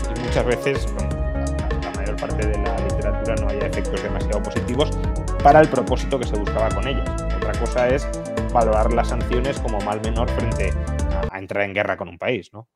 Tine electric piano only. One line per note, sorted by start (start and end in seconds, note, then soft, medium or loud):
0.04 0.13 C#4 loud
0.16 0.25 D#3 medium
0.28 0.33 D#4 loud
0.40 0.45 D#3 medium
0.52 0.57 F4 medium
0.63 0.69 G#4 medium
0.75 0.81 D#3 medium
0.87 0.99 G#3 medium
1.11 1.20 D#3 medium
1.35 1.44 C#4 loud
1.47 1.56 D#3 medium
1.59 1.64 D#4 loud
1.71 1.76 D#3 medium
1.83 1.88 F4 medium
1.94 2.00 G#4 medium
2.06 2.12 D#3 medium
2.30 2.41 D#3 loud
2.42 2.48 D#3 medium
2.54 2.65 F4 loud
2.66 2.77 D#4 medium
2.78 2.87 F3 loud
2.90 2.95 D#3 medium
3.02 3.13 A3 medium
3.14 3.23 C#4 loud
3.25 3.35 D#3 medium
3.61 3.70 D#3 medium
3.73 3.78 D#4 loud
3.85 3.90 D#3 medium
3.97 4.02 F#4 medium
4.09 4.14 A4 medium
4.21 4.26 D#3 medium
4.33 4.44 A3 medium
4.44 4.54 C#4 loud
4.56 4.65 D#3 medium
4.92 5.01 D#3 medium
5.04 5.09 D#4 loud
5.16 5.21 D#3 medium
5.28 5.33 F#4 medium
5.40 5.45 A4 medium
5.51 5.57 D#3 medium
5.63 5.75 A3 medium
5.75 5.85 C#4 loud
5.87 5.96 D#3 medium
6.23 6.32 D#3 medium
6.35 6.40 D#4 loud
6.47 6.52 D#3 medium
6.59 6.64 F#4 medium
6.71 6.76 E5 medium
6.82 6.88 E3 medium
6.94 7.06 C4 medium
7.06 7.15 E4 loud
7.18 7.27 E3 medium
7.54 7.63 E3 medium
7.66 7.71 A4 loud
7.78 7.83 E3 medium
7.90 7.95 C5 medium
8.02 8.07 E5 medium
8.14 8.19 E3 medium
8.26 8.37 C4 medium
8.37 8.46 E4 loud
8.49 8.58 E3 medium
8.85 8.94 E3 medium
8.97 9.02 A4 loud
9.09 9.14 E3 medium
9.21 9.26 C5 medium
9.33 9.38 E5 medium
9.44 9.50 E3 medium
9.56 9.68 C4 medium
9.68 9.77 E4 loud
9.80 9.91 C4 loud
9.92 10.01 A3 medium
10.04 10.09 A3 medium
10.16 10.25 A4 medium
10.28 10.38 E4 loud
10.40 10.49 E4 medium
10.52 10.57 A4 medium
10.63 10.69 C5 medium
10.75 10.81 F3 medium
10.87 10.99 C4 medium
10.99 11.08 D4 loud
11.11 11.20 F3 medium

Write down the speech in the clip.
muchas veces, vamos, la, mayor parte de la literatura no haya efectos demasiado positivos para el propósito que se buscaba con ellas. Otra cosa es valorar las sanciones como mal menor frente a, entrar en guerra con un país, ¿no?